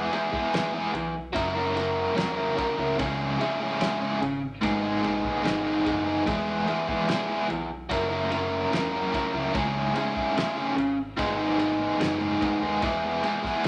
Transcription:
Already playing: E2 E3 B3 E4 G#4
0.11 G#3 B3 E4 G#4, ride
0.32 G#3 B3 E4 G#4, kick
0.53 E2 E3 G#3 B3 E4 G#4, snare, ride
0.73 G#3 B3 E4 G#4
0.93 B1, muted overdriven electric guitar stroke, ride
1.33 F#1 F#3 C#4 E4 A#4, kick, ride
1.55 C#4 E4 A#4
1.74 F#3 C#4 E4 A#4, snare, ride
2.15 E1 F#3 C#4 E4 A#4, snare, ride
2.35 C#4 E4 A#4
2.55 F#3 C#4 E4 A#4, kick, ride
2.77 C#2 C#4 E4 A#4
2.99 C#2 C#3 G#3 C#4 E4 G#4, kick, ride
3.39 G#3 C#4 E4 G#4, ride
3.60 C#4 E4 G#4
3.80 C#3 G#3 C#4 E4 G#4, snare, ride
4.00 C#4 E4 G#4
4.22 G#1, muted overdriven electric guitar stroke, ride
4.61 G#1 G#2 D#3 G#3 B3 D#4 G#4, kick, ride
4.82 G#3 B3 D#4 G#4
5.02 A#1 G#3 B3 D#4 G#4, ride
5.25 kick
5.43 G#1 G#2 D#3 G#3 B3 D#4 G#4, snare, ride
5.65 G#3 B3 D#4 G#4
5.85 F#1 G#3 B3 D#4 G#4, kick, ride
6.05 G#3 B3 D#4 G#4
6.27 E1 E2 E3 G#3 B3 E4 G#4, kick, ride
6.67 G#3 B3 E4 G#4, ride
6.88 G#3 B3 E4 G#4, kick
7.08 E2 E3 G#3 B3 E4 G#4, snare, ride
7.28 G#3 B3 E4 G#4
7.50 B1, muted overdriven electric guitar stroke, ride
7.89 F#1 F#3 C#4 E4 A#4, kick, ride
8.09 C#4 E4 A#4
8.30 F#3 C#4 E4 A#4, ride
8.72 E1 F#3 C#4 E4 A#4, snare, ride
8.92 C#4 E4 A#4
9.13 F#3 C#4 E4 A#4, kick, ride
9.33 C#2 C#4 E4 A#4
9.54 C#2 C#3 G#3 C#4 E4 G#4, kick, ride
9.95 G#3 C#4 E4 G#4, ride
10.15 C#4 E4 G#4, kick
10.36 C#3 G#3 C#4 E4 G#4, snare, ride
10.56 C#4 E4 G#4
10.76 G#1, muted overdriven electric guitar stroke, ride
11.17 G#1 G#2 D#3 G#3 B3 D#4 G#4, kick, ride
11.37 G#3 B3 D#4 G#4
11.58 G#3 B3 D#4 G#4, ride
11.99 F#1 G#2 D#3 G#3 B3 D#4 G#4, snare, ride
12.19 G#3 B3 D#4 G#4
12.40 G#3 B3 D#4 G#4, kick, ride
12.61 D#2 G#3 B3 D#4 G#4
12.81 E1 E2 E3 G#3 B3 E4 G#4, kick, ride
13.23 G#3 B3 E4 G#4, ride
13.43 G#3 B3 E4 G#4, kick, snare
13.64 E2 E3, ride

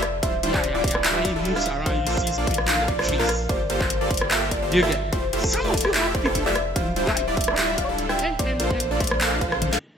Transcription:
Already playing: F1
0.03 cross-stick, closed hi-hat
0.23 D1 G3 D4 E4 F4 C5 E5, kick, closed hi-hat
0.43 G3 D4 E4 F4 C5, closed hi-hat
0.54 D5, kick, clap
0.64 closed hi-hat
0.75 G3 D4 E4 F4 D5
0.84 D5, kick, closed hi-hat
0.88 closed hi-hat
0.91 closed hi-hat
0.95 cross-stick
1.05 G3 D4 E4 F4 E5, clap, closed hi-hat
1.25 G3 D4 E4 F4 D5 E5, kick, closed hi-hat
1.36 G3 D4 E4 F4 A4
1.45 closed hi-hat
1.56 G3 D4 E4 F4 E5 F5, cross-stick
1.66 closed hi-hat
1.86 A#1 A#3 D4 F4 A4 C5 F5, kick, closed hi-hat
2.06 A#3 D4 F4 A4 C5, closed hi-hat
2.17 F5, kick
2.27 closed hi-hat
2.38 A#3 D4 F4 A4 D5
2.47 F5, kick, closed hi-hat
2.51 closed hi-hat
2.54 closed hi-hat
2.58 cross-stick
2.68 A#3 D4 F4 A4 F5, clap, closed hi-hat
2.88 A#3 D4 F4 A4 D5, kick, closed hi-hat
2.99 A#3 D4 F4 A4 C5, cross-stick
3.09 kick, closed hi-hat
3.19 A#3 D4 F4 A4 A#4 F5, clap
3.29 cross-stick, closed hi-hat
3.49 G1 A#3 F4 G4 A4 C5 D5, kick, closed hi-hat
3.70 A#3 F4 G4 A4 C5, closed hi-hat
3.80 C5, kick, clap
3.90 closed hi-hat
4.01 A#3 F4 G4 A4 D5
4.11 C5, kick, closed hi-hat
4.14 closed hi-hat
4.17 closed hi-hat
4.21 cross-stick
4.31 A#3 F4 G4 A4 E5, clap, closed hi-hat
4.51 A#3 F4 G4 A4 D5, kick, closed hi-hat
4.62 A#3 F4 G4 A4 C5
4.72 closed hi-hat
4.83 A#3 F4 G4 A4 E5, cross-stick
4.92 closed hi-hat
5.13 F1 A3 E4 F4 G4 C5, kick, closed hi-hat
5.33 A3 E4 F4 G4 C5, closed hi-hat
5.44 A4, kick
5.53 closed hi-hat
5.64 A3 E4 F4 G4 D5
5.74 A4, kick, closed hi-hat
5.78 closed hi-hat
5.81 closed hi-hat
5.85 cross-stick
5.94 A3 E4 F4 G4 E5, clap, closed hi-hat
6.15 A3 E4 F4 G4 C5 D5, kick, closed hi-hat
6.26 A3 E4 F4 G4 A4, cross-stick
6.35 kick, closed hi-hat
6.46 A3 E4 F4 G4 D5 E5, clap
6.56 cross-stick, closed hi-hat
6.76 D1 G3 D4 E4 F4 C5 F5, kick, closed hi-hat
6.96 G3 D4 E4 F4 C5, closed hi-hat
7.07 E5, kick, clap
7.17 closed hi-hat
7.28 G3 D4 E4 F4 D5
7.37 E5, kick, closed hi-hat
7.41 closed hi-hat
7.44 closed hi-hat
7.48 cross-stick
7.58 G3 D4 E4 F4 E5, clap, closed hi-hat
7.78 G3 D4 E4 F4 D5 F5, kick, closed hi-hat
7.89 G3 D4 E4 F4 A4
7.98 closed hi-hat
8.09 G3 D4 E4 F4 E5 G5, cross-stick
8.19 closed hi-hat
8.39 A#1 A#3 D4 F4 A4 C5 D5, kick, closed hi-hat
8.60 A#3 D4 F4 A4 C5, closed hi-hat
8.71 C5, kick
8.80 closed hi-hat
8.91 A#3 D4 F4 A4 D5
9.00 C5, kick, closed hi-hat
9.04 closed hi-hat
9.07 closed hi-hat
9.11 cross-stick
9.21 A#3 D4 F4 A4 F5, clap, closed hi-hat
9.41 A#3 D4 F4 A4 C5 F5, kick, closed hi-hat
9.52 cross-stick
9.62 kick, closed hi-hat, high tom
9.73 A#3 D4 F4 A4 F5, snare, clap

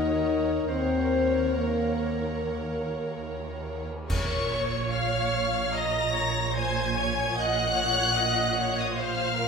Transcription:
Already playing: D#2 D#4 A#4 C#5 D#5 F#5
0.68 D#2 C4 A#4 C5 C#5 F#5
1.53 A#3 A#4
4.09 A#1 A#2 A#4 C#5 C#6, concert bass drum, crash
4.52 C#5
4.92 F5 F6
5.76 D#5 A#5 A#6
6.16 C#5
6.56 C5 G#5 G#6
6.97 C#5
7.35 D#5 F#5
7.39 F#6
7.77 C#5
8.17 D#5
8.58 C#5
8.78 D#5 D#6
8.97 C5 F5 F6
9.37 A#4

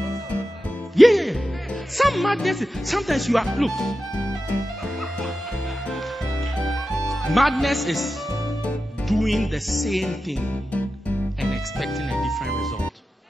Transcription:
Already playing: D2 C3 G3 A#3 E4 G4 E5
0.29 E2 C3 G3 A#3 E4 G4
0.64 F2 F3 C4 E4 A4
0.99 F3 C4 E4 A4
1.34 C2 F3 C4 E4 A4
1.69 F3 C4 E4 A4
2.04 A#1 D3 F3 A#3 D4 G4
2.39 D3 F3 A#3 D4 G4
2.74 A1 D3 F3 A#3 D4 G4
3.09 A#1 D3 F3 A#3 D4 G4
3.43 C2 C3 G3 A#3 E4 G4 G5
3.66 A5
3.79 C3 G3 A#3 E4 G4
4.01 G5
4.13 G1 C3 G3 A#3 E4 G4
4.35 E5
4.48 C3 G3 A#3 E4 G4
4.69 F5
4.82 F2 F3 C4 E4 A4
5.18 F3 C4 E4 A4
5.51 C2 F3 C4 E4 A4
5.86 F3 C4 E4 A4 C5
6.20 C2 C3 E3 D4 G4 E5
6.55 C3 E3 D4 G4 G5
6.89 G1 C3 E3 D4 A5
6.93 G4
7.24 C3 E3 D4 G4 G5
7.59 D2 D3 F3 C4 D4 A4 F5
7.94 D3 F3 C4 D4 A4 E5
8.16 D5
8.29 A1 D3 F3 C4 D4 A4
8.63 D3 F3 C4 D4 A4
8.98 G1 D3 F3 A#3 D4 G4
9.32 D3 F3 A#3 D4 G4
9.67 D2 D3 F3 A#3 D4 G4
10.02 D3 F3 A#3 D4 G4
10.36 C2 C3 G3 A#3 E4 G4
10.72 C3 G3 A#3 E4 G4
11.05 G1 C3 G3 A#3 E4 G4
11.40 C3 G3 A#3 E4 G4 E5
11.75 C2 C3 E3 D4 G4 G5
12.10 C3 E3 D4 G4 A#5
12.44 D2 C3 E3 D4 G4 C6
12.78 E2 C3 E3 D4 G4 A#5

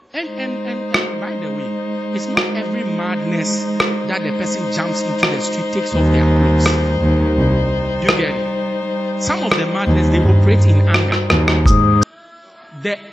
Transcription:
0.23 G#3 D#4 C5
0.94 cross-stick
2.37 cross-stick
3.80 cross-stick
5.23 cross-stick
5.94 D#2 G3
6.66 cross-stick
7.01 D#2
7.37 C2
8.09 cross-stick
9.52 cross-stick
9.87 D#2
10.23 G2
10.58 G2
10.94 cross-stick
11.12 cross-stick
11.30 D#2, cross-stick
11.48 cross-stick
11.66 G#2 G#3 D#4 C5 D#6, kick, shaker

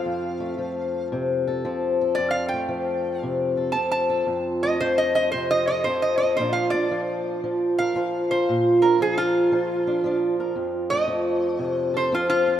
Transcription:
Already playing: F3 A3 C4 A4 F5
0.06 F2
0.40 A3
0.58 F3
1.12 C3
1.47 A4
1.65 F3 C4
2.01 A4
2.15 F2 D5
2.31 F5
2.48 G5
2.54 A3
2.69 F3
3.18 F5
3.23 C3
3.57 A4
3.72 F3 C4 A5
3.92 A5
4.10 A4
4.27 F2
4.63 A3 D#5
4.81 F3 C5
4.98 D#5
5.15 D#5
5.32 C3 C5
5.51 D#5
5.67 A4 D#5
5.84 F3 C4 C5
6.02 D#5
6.18 D#5
6.23 A4
6.37 A#2 F3 D4 C5
6.41 F4 A#4
6.53 F5
6.70 D4 D5
6.91 F3
7.44 F3
7.78 A#4 F5
7.96 F3 F4
8.31 A#4 C5
8.49 A#2
8.82 D4 A#4
9.00 F3 G#4
9.18 F4
9.52 F3
9.87 D4
10.04 F3 D4
10.40 A#4
10.56 F2
10.90 A3 D#5
11.08 F3
11.59 C3
11.94 A4 C5
12.12 F3 C4 F4
12.30 F4
12.47 C4

